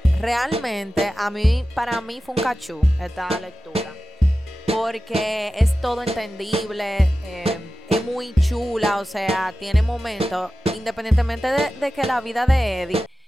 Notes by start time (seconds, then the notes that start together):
0.05 kick, ride
0.30 ride
0.51 snare, ride
0.97 snare, ride
1.44 kick, ride
1.70 ride
1.91 snare, ride
2.37 snare, ride
2.83 kick, ride
3.08 ride
3.30 snare, ride
3.75 snare, ride
4.22 kick, ride
4.46 ride
4.68 snare, ride
5.14 snare, ride
5.60 kick, ride
5.85 ride
6.06 snare, ride
6.53 snare, ride
6.99 kick, ride
7.24 ride
7.45 snare, ride
7.91 snare, ride
8.37 kick, ride
8.62 ride
8.83 snare, ride
9.28 snare, ride
9.73 kick, ride
9.99 ride
10.20 snare, ride
10.66 snare, ride
11.11 kick, ride
11.36 ride
11.58 snare, ride
12.03 snare, ride
12.48 kick, ride
12.73 ride
12.94 snare, ride